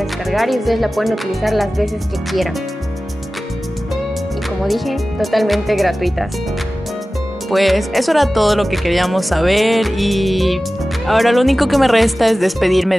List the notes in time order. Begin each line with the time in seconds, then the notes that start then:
Already playing: C#3 G#3 A#3 C#4 D#4 F#4 C#6
0.00 G#1 F#4 A#4
0.11 F4, clap, cabasa
0.25 G#1 G#4, closed hi-hat, high conga, cabasa
0.36 G#3 C#4 D#4 F#4, cabasa
0.40 C4
0.52 closed hi-hat, cabasa
0.65 A#4, kick, high conga, cabasa
0.80 C#2
0.93 cabasa
1.04 G#3 C#4 D#4 F#4, closed hi-hat, high conga, cabasa
1.09 G#4
1.19 A#4, clap, cabasa
1.33 G#1 F#4, closed hi-hat, cabasa
1.47 cabasa
1.60 closed hi-hat, high conga, cabasa
1.73 D#2 G3 D#4 F4, kick, cabasa
1.88 closed hi-hat, cabasa
2.00 G2, kick, high conga, low conga, cabasa
2.13 D#2 G3 C#4 D#4 F4 C#5, closed hi-hat, cabasa
2.28 clap, cabasa
2.42 D#2, closed hi-hat, high conga, cabasa
2.53 G3 C#4 D#4 F4 C#5, cabasa
2.69 closed hi-hat, cabasa
2.79 G3 C#4 D#4 F4, kick, high conga, cabasa
2.83 A#4
2.96 cabasa
3.08 kick, cabasa
3.22 closed hi-hat, high conga, cabasa
3.36 A#4, clap, cabasa
3.50 A#1, closed hi-hat, cabasa
3.62 A#1, cabasa
3.76 A#1, closed hi-hat, high conga, cabasa
3.88 C#2 C#3 G#3 A#3 C#4 F4 G#4 C#5, kick, cabasa
4.17 F2, closed hi-hat, cabasa
4.29 C#2 A#3 C#4 F4 G#4 C#5, cabasa
4.43 A#4, kick, clap, cabasa
4.58 C#2
4.69 A#3 C#4 F4 G#4, closed hi-hat, cabasa
4.73 D#5
4.85 cabasa
4.97 G#4, kick, cabasa
5.12 F2
5.24 A#4, closed hi-hat, cabasa
5.36 A#3 C#4 F4 G#4, cabasa
5.41 A#4
5.51 G#4, kick, clap, cabasa
5.66 C#2, cabasa
5.78 F#4, closed hi-hat, cabasa
5.93 cabasa
6.05 F#1 F#3, kick, cabasa
6.32 A#1 A#4, closed hi-hat, cabasa
6.46 F#1 G#3 C#4 F4 F#4 D#5, cabasa
6.59 kick, clap, cabasa
6.74 F#1
6.86 G#3 C#4 F4 F#4 D#5, closed hi-hat, cabasa
7.01 cabasa
7.11 G#3 C#4 F4 F#4 C5, kick, cabasa
7.16 A#4
7.41 A#4, closed hi-hat, cabasa
7.55 cabasa
7.68 A#4, kick, clap, cabasa
7.81 G#3 C#4 F4 F#4 A#4, cabasa
7.95 closed hi-hat, cabasa
8.10 cabasa
8.22 G#1 C#3 G#3 C#5, kick, cabasa
8.49 C#2, closed hi-hat, cabasa
8.62 G#1 G#3 C#4 D#4 F#4 A#4, cabasa
8.76 A#4, kick, clap, cabasa
8.91 G#1
9.01 G#3 C#4 D#4 F#4, closed hi-hat, cabasa
9.05 C5
9.18 cabasa
9.30 F#4, kick, cabasa
9.45 C#2
9.57 G#4, closed hi-hat, cabasa
9.69 G#3 C#4 D#4 F#4, cabasa
9.73 G#4
9.84 A#4, kick, clap, cabasa
9.99 G#1, cabasa
10.11 closed hi-hat, cabasa
10.26 cabasa
10.39 D#2 G3 D#4 F4 C#5, kick, cabasa
10.65 G2, closed hi-hat, cabasa
10.78 D#2 G3 C#4 D#4 F4 C#5, cabasa
10.93 C5, kick, clap, cabasa
11.06 D#2
11.18 G3 C#4 D#4 F4 C#5, closed hi-hat, cabasa
11.34 A#4, cabasa
11.44 G3 C#4 D#4 F4, kick, cabasa
11.48 A#4
11.60 G2
11.73 A#1, closed hi-hat, cabasa
11.88 cabasa
12.01 A#4, kick, clap, cabasa
12.15 cabasa
12.28 closed hi-hat, cabasa
12.42 cabasa
12.55 C#2 C#3 G#3 A#3 C#5, kick, cabasa